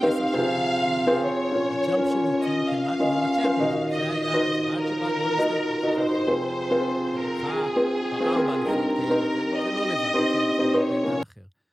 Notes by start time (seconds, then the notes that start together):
Already playing: G2 G3 C4 D#4 G4 A#4
0.03 C4 D#4 G4 C5 F5
0.33 F2 C3 C4 F4 G#4 C5
1.07 C4 F4 G#4 C5
1.22 C#5
1.51 A#2 F3 C#4 F4 A#4 C#5
1.95 C#4 F4 A#4 C#5
2.41 D#5
2.70 F5
3.00 C#4 F4 A#4 D#5
3.44 C#4 F4 A#4 C5
3.59 D#2 A#2 D#4 F#4 A#4 D#5
3.90 D#5
4.19 D#5
4.33 D#4 F#4 A#4 C5
4.78 A#4
5.37 D#4 F#4 A#4 D#5
5.82 D#4 F#4 A#4 D#5
5.97 D#4 F#4 A#4 C5 D#5
6.27 F2 C3 C4 F4 G#4 C5
6.71 C4 F4 G#4 C5
7.17 A#4
7.48 G#4
7.76 C4 F4 G#4 C5
8.20 C4 F4 G#4 C5
8.36 C4 F4 G#4 A#4
8.65 G2 G3 C4 D#4 G4 A#4
8.95 A#4
9.10 C4 D#4 G4 C5
9.53 D#5
10.14 C4 D#4 G4 C5
10.59 C4 D#4 G4 C5
10.73 C4 D#4 G4 C5 C#5
11.03 A#2 F3 A#3 C#4 F4 A#4